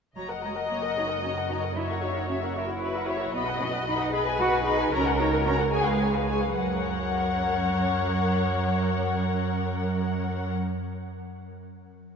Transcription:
0.16 F#1 F#3 F#4 C#5 D#5 A#5
0.29 A#4 F#5
0.43 G#3 F#4 C#5 A#5
0.56 A#4 F#5
0.69 A#3 F#4 C#5 A#5
0.83 A#4 F#5
0.96 D#4 F#4 C#5 A#5
1.09 A#4 F#5
1.22 C#4 F#4 C#5 A#5
1.36 A#4 F#5
1.49 D#4 F#4 C#5 A#5
1.62 A#4 F#5
1.75 E4 F#4 C#5 E5
1.89 A#4 E5 F#5
2.02 D#4 F#4 C#5 E5
2.15 A#4 E5 F#5
2.29 C#4 F#4 C#5 E5
2.42 A#4 E5 F#5
2.55 E4 F#4 A#4 C#5 E5
2.68 A#4 E5 F#5
2.81 F#4 B4 C#5 E5
2.94 A#4 E5 F#5
3.07 F#4 C#5 E5
3.20 A#4 E5 F#5
3.33 B1 B3 F#4 D#5 B5
3.47 B4 F#5
3.59 C#4 F#4 D#5 B5
3.73 B4 F#5
3.86 D#4 F#4 D#5 B5
3.99 B4 F#5
4.12 G#4 B4 D#5 B5
4.26 B4 G#5
4.39 F#4 G#4 D#5 B5
4.52 B4 G#5
4.65 D#4 G#4 D#5 B5
4.78 B4 G#5
4.91 C#2 C#4 F#4 A#4 C#5 A#5
5.05 A#4 F#5
5.18 D#4 F#4 C#5 A#5
5.32 A#4 F#5
5.45 C#4 F#4 C#5 A#5
5.59 A#4 F#5
5.72 G#3 G#4 C#5 G#5
5.85 B4 F5
5.99 G#4 C#5 G#5
6.14 B4 F5
6.28 G#4 C#5 G#5
6.41 B4 F5
6.54 F#2 F#3 A#4 C#5 F#5

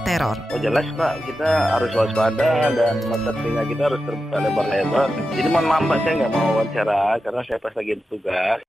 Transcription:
Already playing: A2 C#6
0.01 C#5 F#5
0.13 E5
0.25 C#5 E5
0.39 E5
0.50 D3 F#5 A6
0.74 F#5 F#6
0.96 B2 D5 F#5 E6
1.21 F#5 D6
1.45 G2 E5 A6
1.68 E5 G6
1.92 A2 C#5 F#6
2.15 C#5 E6
2.39 B2 B4 D5 B6
2.62 D5 G6
2.86 A2 C#5 F#6
3.11 C#5 E6
3.35 D3 D5 F#5 D6
3.61 F#5
3.86 D3 F#5
4.10 F#5
4.35 D3 G4 G5
4.47 D3 G3
4.59 D3 B3 F#4 F#5
4.83 D3 E4 E5
4.95 D3 G3
5.07 D3 B3 D4 D5
5.19 D3 G3
5.30 D3 G3 F#4 F#5
5.43 D3 A3
5.55 D3 C#4 E4 E5
5.80 D3 G3 E4 E5
5.93 D3 A3
6.05 D3 C#4
6.19 D3 A3
6.31 D3 F#3 D4 D5

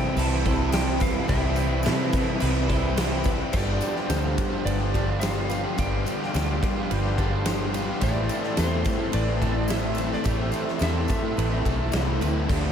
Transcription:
Already playing: C3 E3 G3 C4 E4 A4 C5 G5 B5
0.16 C2 C3 E3 G3 C4 E4 B4 A5, tambourine, crash
0.45 G3 C4 E4 A4, kick, tambourine, crash
0.72 E3 G3 C4 C5 G5, snare, tambourine, crash
0.76 E4
1.00 B4 F5, kick, tambourine, crash
1.28 C2 C3 E3 G4 B4 E5, kick, tambourine, crash
1.32 G3 C4 E4
1.56 tambourine, crash
1.83 C3 E3 A4, snare, tambourine, crash
1.87 G3 C4 E4
2.13 kick, tambourine, crash
2.40 C2 C3 E3 G3 C4 E4 B4, tambourine, crash
2.69 G3 C4 E4 A4, kick, tambourine, crash
2.96 E3 G3 C4 E4 C5, snare, tambourine, crash
3.24 B4, kick, tambourine, crash
3.53 G1 G2 D3 F3 G3 B3 G4 D5 F5 C6, kick, crash, tambourine
3.57 F4
3.81 D3 F3 G3 B3 G4, ride, tambourine
3.85 F4
3.95 F3 G3 B3 G4, snare
4.09 D2 G2 D3 F3 G3 B3 F4 G4 A4 C5, snare, ride, tambourine
4.24 F3 B3 F4
4.37 F3 G3 B3 G4, muted overdriven electric guitar stroke, kick, ride, tambourine
4.50 F3 B3 F4, muted overdriven electric guitar stroke
4.65 G1 G2 D3 B4 D5, ride, tambourine
4.69 G3
4.80 F3 G3 B3 G4
4.92 D3 F3 B3 F4 A4, kick, ride
5.07 F3 B3 F4, muted overdriven electric guitar stroke
5.20 G2 D3 F3 G3 B3 F4 C5 F5, snare, ride, tambourine
5.24 G4
5.35 F3 B3 F4
5.49 D3 F3 G3 B3 G4 B4, ride, tambourine
5.53 F4
5.63 F3 G3 B3 F4 G4
5.77 G1 G2 D3 F3 G3 B3 F4 G4 G5, kick, ride, tambourine
6.04 D3 F3 G3 B3 G4, ride, tambourine
6.08 F4
6.19 F3 G3 B3 G4, snare
6.33 D2 G2 D3 F3 G3 B3 F4 G4 A4, snare, ride, tambourine
6.48 F3 B3 F4
6.61 F3 G3 B3 G4, muted overdriven electric guitar stroke, kick, ride
6.75 F3 B3 F4, muted overdriven electric guitar stroke
6.89 G1 G2 D3 G3 B4, ride, tambourine
7.03 F3 G3 B3 G4
7.17 D3 F3 B3 F4 A4, kick, ride
7.30 F3 B3 F4, muted overdriven electric guitar stroke
7.45 G2 D3 F3 G3 B3 F4 G4 C5, snare, ride, tambourine
7.58 F3 B3 F4
7.73 D3 F3 G3 B3 F4 G4 B4, ride, tambourine
7.87 F3 G3 B3 F4 G4
8.00 A1 A2 E3 A3 C4 E4 G4 A4 D5 E5, kick, ride, tambourine
8.29 E3 A3 C4 E4, ride, tambourine
8.43 A3 C4 E4, snare
8.57 E2 A2 E3 A3 C4 E4 A4 C5, snare, ride, tambourine
8.71 A3 C4 E4
8.84 E3 A3 C4 E4, muted overdriven electric guitar stroke, kick, ride, tambourine
8.99 A3 C4 E4, muted overdriven electric guitar stroke
9.11 A1 A2 E3 A3 B4 D5, ride, tambourine
9.27 A3 C4 E4
9.40 E3 A3 C4 E4 A4, kick, ride
9.54 A3 C4 E4, muted overdriven electric guitar stroke
9.68 A2 E3 A3 C5 E5, snare, ride, tambourine
9.72 C4 E4
9.82 A3 C4 E4
9.95 E3 A3 B4, ride, tambourine
10.00 C4 E4
10.12 A3 C4 E4 D5, snare
10.24 A1 A2 E3 A3 C4 E4 G4, kick, ride, tambourine
10.29 C5
10.52 E3 A3 C4, ride, tambourine
10.56 E4
10.66 A3 C4 E4, snare
10.79 E2 A2 E3 A3 C4 E4 A4 E5, snare, ride, tambourine
10.95 A3 C4 E4
11.08 E3 A3 C4 E4, muted overdriven electric guitar stroke, kick, ride, tambourine
11.23 A3 C4 E4, muted overdriven electric guitar stroke
11.36 A1 A2 E3 A3 B4, ride, tambourine
11.50 A3 C4 E4
11.64 B1 E3 A3 C4 E4 A4, kick, ride
11.78 C4 E4, muted overdriven electric guitar stroke
11.82 A3
11.91 C2 A2 E3 A3 C4 E4 C5, snare, ride, tambourine
12.06 A3 C4 E4
12.20 D2 E3 A3 C4 E4 B4, ride, tambourine
12.34 A3 C4 E4
12.48 D2 D3 F3 A3 D4 F4 G4 C5 F5 D6, kick, tambourine, crash

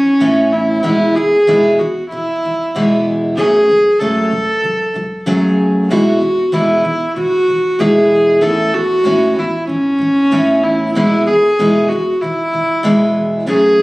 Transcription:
Already playing: A2 E3 C#4
0.20 A2 E3 B3 C#4 E4
0.52 E4
0.82 E2 B2 E3 G#3 B3 E4
1.15 E2 B2 E3 G#4
1.47 E2 B2 E3 G#3 B3 E4
1.79 E2 B2 E3 F#4
2.10 E2 B2 E3 E4
2.43 E2 B2 E3
2.75 E2 B2 E3 G#3 B3 E4
3.36 F#2 C#3 F#3 A3 C#4 G#4
3.69 F#2 C#3 F#3
4.00 F#2 C#3 F#3 A3 C#4 A4
4.31 F#2 C#3 F#3
4.63 F#2 C#3 F#3
4.94 F#2 C#3 F#3
5.26 F#2 C#3 F#3 A3 C#4 G#4
5.90 E2 B2 E3 G#3 B3 E4 F#4
6.21 E2 B2 E3
6.52 E2 B2 E3 G#3 B3 E4
6.84 E2 B2 E3
7.16 E2 B2 E3 F#4
7.48 E2 B2 E3
7.79 E2 B2 E3 G#3 B3 E4 G#4
8.41 A2 E3 B3 C#4 E4 A4
8.72 A2 E3 F#4
9.04 A2 E3 B3 C#4 E4
9.36 A2 E3 E4
9.67 A2 E3 C#4
9.99 A2 E3
10.31 A2 E3 B3 C#4 E4
10.63 E4
10.95 E2 B2 E3 G#3 B3 E4
11.26 E2 B2 E3 G#4
11.59 E2 B2 E3 G#3 B3 E4
11.89 E2 B2 E3 F#4
12.21 E2 B2 E3 E4
12.53 E2 B2 E3
12.83 E2 B2 E3 G#3 B3 E4
13.46 F#2 C#3 F#3 A3 C#4 G#4
13.79 F#2

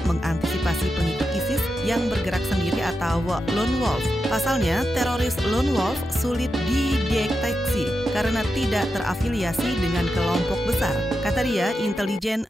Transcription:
0.05 D2 A3, kick, closed hi-hat
0.24 D2 D4, closed hi-hat
0.43 D2 A3 F#4, snare, closed hi-hat
0.62 D2 D4, kick, closed hi-hat
0.81 D2 A3 A4, kick, closed hi-hat
1.00 D3 F#4, kick, closed hi-hat
1.19 D2 D4 C#5, snare, closed hi-hat
1.38 G1 B3, closed hi-hat
1.57 B3 B4, kick, closed hi-hat
1.76 G1 D4, closed hi-hat
1.95 G1 B3, snare, closed hi-hat
2.14 G1 D4 A4, kick, closed hi-hat
2.33 G1 B3 G4, kick, closed hi-hat
2.52 G2 G4, kick, closed hi-hat
2.72 G1 D4, snare, closed hi-hat
2.91 G1 G4, closed hi-hat
3.10 A1 E3, kick, closed hi-hat
3.29 A1 C#4, closed hi-hat
3.48 A1 B3 F#4, snare, closed hi-hat
3.67 A1 C#4, kick, closed hi-hat
3.86 A1 B3 A4, kick, closed hi-hat
4.05 A2 A4, kick, closed hi-hat
4.24 A1 C#4 C#5, snare, closed hi-hat
4.43 A1 G4, closed hi-hat
4.53 A4
4.62 E1 E3 B4, kick, closed hi-hat
4.81 E1 E4, closed hi-hat
5.00 E1 B3, snare, closed hi-hat
5.19 E1 E4 A4, kick, closed hi-hat
5.38 E1 B3 G4, kick, closed hi-hat
5.57 E2 G4, kick, closed hi-hat
5.77 E1 E4, snare, closed hi-hat
5.95 E1 G4, closed hi-hat
6.15 D2 A3, kick, closed hi-hat
6.34 D2 D4, closed hi-hat
6.53 D2 A3 F#4, snare, closed hi-hat
6.72 D2 D4, kick, closed hi-hat
6.91 D2 A3 A4, kick, closed hi-hat
7.10 D3 F#4, kick, closed hi-hat
7.29 D2 D4 C#5, snare, closed hi-hat
7.49 G1 B3, closed hi-hat
7.67 B3 B4, kick, closed hi-hat
7.86 G1 D4, closed hi-hat
8.06 G1 B3, snare, closed hi-hat
8.25 G1 D4 A4, kick, closed hi-hat
8.43 G1 B3 G4, kick, closed hi-hat
8.63 G2 G4, kick, closed hi-hat
8.82 G1 D4, snare, closed hi-hat
9.01 G1 G4, closed hi-hat
9.21 A1 E3, kick, closed hi-hat
9.39 A1 C#4, closed hi-hat
9.58 A1 B3 F#4, snare, closed hi-hat
9.77 A1 B3, kick, closed hi-hat
9.88 C#4
9.96 A1 B3 A4, kick, closed hi-hat
10.08 A4
10.15 A2 A4, kick, closed hi-hat
10.34 A1 C#4 B4, snare, closed hi-hat
10.54 A1 A4, closed hi-hat
10.73 A1 E3 C#5, kick, closed hi-hat
10.92 A1 C#4, closed hi-hat
11.11 A1 B3, snare, closed hi-hat
11.30 A1 C#4, kick, closed hi-hat
11.50 B3 B4
11.68 A4
11.88 C#4
12.07 A4

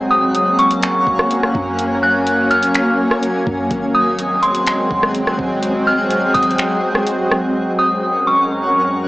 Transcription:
Already playing: F#1 F#3 A#3 C#4 A#4 F#5
0.11 D#6
0.35 closed hi-hat
0.59 C#6, closed hi-hat
0.71 closed hi-hat
0.82 finger snap, closed hi-hat
1.07 F#1, kick
1.19 cross-stick
1.31 closed hi-hat
1.43 cross-stick
1.55 F#2, kick
1.79 G#5, closed hi-hat
2.03 F#6
2.27 closed hi-hat
2.51 F6, closed hi-hat
2.63 closed hi-hat
2.75 finger snap, closed hi-hat
3.11 cross-stick
3.23 closed hi-hat
3.47 F#2, kick
3.71 G#1 F#3 G#3 C4 G#4 F#5, kick, closed hi-hat
3.95 D#6
4.19 closed hi-hat
4.43 C6, closed hi-hat
4.55 closed hi-hat
4.66 finger snap, closed hi-hat
4.91 G#1, kick
5.03 cross-stick
5.15 closed hi-hat
5.27 cross-stick
5.39 G#1, kick
5.63 closed hi-hat
5.87 F6
6.10 closed hi-hat
6.34 G#1 D#6, kick, closed hi-hat
6.43 closed hi-hat
6.51 closed hi-hat
6.58 finger snap, closed hi-hat
6.95 cross-stick
7.07 closed hi-hat
7.32 cross-stick
7.55 F#2 F#3 C#4 A#4 F#5
7.79 D#6
8.27 C#6

